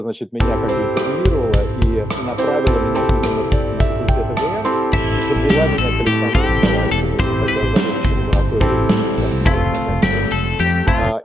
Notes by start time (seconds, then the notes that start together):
0.40 C4 E4 G4 A4, kick, closed hi-hat
0.68 C4 E4 G4 C5, closed hi-hat
0.97 cross-stick, closed hi-hat
1.25 kick, closed hi-hat
1.54 kick, closed hi-hat
1.82 kick, closed hi-hat
2.10 cross-stick, closed hi-hat
2.38 C4 E4 G4 C5, closed hi-hat
2.66 C4 E4 G4 A4, kick, closed hi-hat
2.95 C4 E4 G4 A4, closed hi-hat
3.09 kick
3.23 cross-stick, closed hi-hat
3.52 D5, kick, closed hi-hat
3.80 E5, kick, closed hi-hat
4.08 G5, kick, closed hi-hat
4.37 A5, cross-stick, closed hi-hat
4.64 C4 E4 G4 A4 C6, closed hi-hat
4.93 A1 C4 E4 G4 A4, kick, crash
5.22 closed hi-hat
5.36 A1
5.50 C2 G4, snare, closed hi-hat
5.78 A1 A4, closed hi-hat
6.06 A2 G4, closed hi-hat
6.34 C4 E4 G4 A4, kick, closed hi-hat
6.49 A1
6.63 A1, snare, closed hi-hat
6.91 E1 A4, closed hi-hat
7.19 A1 C4 E4 G4 C5, kick, closed hi-hat
7.48 C5, closed hi-hat
7.62 A1
7.76 snare, closed hi-hat
8.04 G1, kick, closed hi-hat
8.33 G1, kick, closed hi-hat
8.60 A1 C4 E4 G4 A4, kick, closed hi-hat
8.89 A2, snare, closed hi-hat
9.18 A1, open hi-hat
9.32 C2
9.45 F1 A3 C4 F4 A4, kick, closed hi-hat
9.74 closed hi-hat
9.88 F1
10.02 G1 G4, snare, closed hi-hat
10.31 F1 A4, closed hi-hat
10.59 F2 G4, closed hi-hat
10.87 A3 C4 F4 A4, kick, closed hi-hat
11.02 F1